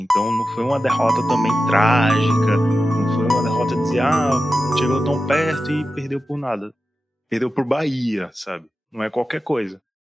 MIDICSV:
0, 0, Header, 1, 3, 480
1, 0, Start_track
1, 0, Tempo, 402685
1, 107, Time_signature, 4, 2, 24, 8
1, 10549, End_track
2, 0, Start_track
2, 0, Title_t, "Synth bell"
2, 0, Program_c, 0, 98
2, 115, Note_on_c, 0, 83, 104
2, 1024, Note_off_c, 0, 83, 0
2, 1070, Note_on_c, 0, 85, 82
2, 1297, Note_off_c, 0, 85, 0
2, 1304, Note_on_c, 0, 83, 85
2, 1534, Note_off_c, 0, 83, 0
2, 1546, Note_on_c, 0, 81, 68
2, 1775, Note_off_c, 0, 81, 0
2, 1783, Note_on_c, 0, 85, 77
2, 2013, Note_off_c, 0, 85, 0
2, 2506, Note_on_c, 0, 86, 83
2, 2735, Note_off_c, 0, 86, 0
2, 2748, Note_on_c, 0, 85, 71
2, 2976, Note_off_c, 0, 85, 0
2, 3937, Note_on_c, 0, 83, 97
2, 4855, Note_off_c, 0, 83, 0
2, 4913, Note_on_c, 0, 86, 88
2, 5138, Note_off_c, 0, 86, 0
2, 5147, Note_on_c, 0, 85, 77
2, 5375, Note_off_c, 0, 85, 0
2, 5390, Note_on_c, 0, 83, 79
2, 5617, Note_off_c, 0, 83, 0
2, 5629, Note_on_c, 0, 86, 76
2, 5856, Note_off_c, 0, 86, 0
2, 6348, Note_on_c, 0, 88, 89
2, 6576, Note_off_c, 0, 88, 0
2, 6589, Note_on_c, 0, 90, 75
2, 7265, Note_off_c, 0, 90, 0
2, 7301, Note_on_c, 0, 91, 77
2, 7532, Note_off_c, 0, 91, 0
2, 7551, Note_on_c, 0, 93, 84
2, 7778, Note_off_c, 0, 93, 0
2, 10549, End_track
3, 0, Start_track
3, 0, Title_t, "Ambient pad"
3, 0, Program_c, 1, 92
3, 108, Note_on_c, 1, 52, 68
3, 108, Note_on_c, 1, 59, 68
3, 108, Note_on_c, 1, 61, 68
3, 109, Note_on_c, 1, 45, 74
3, 109, Note_on_c, 1, 69, 79
3, 3909, Note_off_c, 1, 52, 0
3, 3909, Note_off_c, 1, 59, 0
3, 3910, Note_off_c, 1, 45, 0
3, 3910, Note_off_c, 1, 61, 0
3, 3947, Note_on_c, 1, 43, 76
3, 3947, Note_on_c, 1, 50, 67
3, 3947, Note_on_c, 1, 59, 67
3, 3948, Note_on_c, 1, 66, 70
3, 7740, Note_off_c, 1, 69, 0
3, 7749, Note_off_c, 1, 43, 0
3, 7749, Note_off_c, 1, 50, 0
3, 7749, Note_off_c, 1, 59, 0
3, 7749, Note_off_c, 1, 66, 0
3, 10549, End_track
0, 0, End_of_file